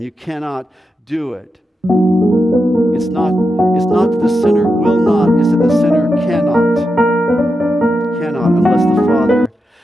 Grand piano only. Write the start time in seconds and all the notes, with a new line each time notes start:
1.89 F#3 F#4
2.21 G#3 G#4
2.31 A#3 A#4
2.52 B3 B4
2.74 A#3 A#4
2.95 A#3 A#4
3.17 F#3 F#4
3.38 A#3 A#4
3.59 F#3 F#4
3.91 G#3 G#4
4.00 A#3 A#4
4.22 A#3 A#4
4.43 G#3 G#4
4.65 F#3 F#4
4.85 A#3 A#4
5.06 G#3 G#4
5.27 A#3 A#4
5.60 B3 B4
5.69 D4 D5
5.90 D#4 D#5
6.12 D4 D5
6.33 D4 D5
6.54 A#3 A#4
6.76 D4 D5
6.97 A#3 A#4
7.28 B3 B4
7.38 D4 D5
7.60 D4 D5
7.81 A#3 A#4
8.44 F3 F4
8.65 F#3 F#4
8.97 G#3 G#4
9.08 A#3 A#4
9.29 B3 B4